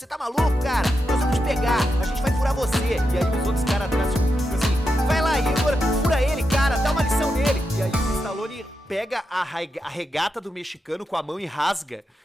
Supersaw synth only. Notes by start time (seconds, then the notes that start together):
0.38 D3 A3 B3
2.26 C#3 B3
3.92 D3
5.81 E3 C#4
7.94 D3 D4 F#4 A4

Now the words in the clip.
Você tá maluco, cara? Nós vamos te pegar. A gente vai furar você". E aí os outros caras atrás ficam, ficam assim: "Vai lá, Igor, fura ele, cara, dá uma lição nele". E aí o Stallone pega a, a regata do mexicano com a mão e rasga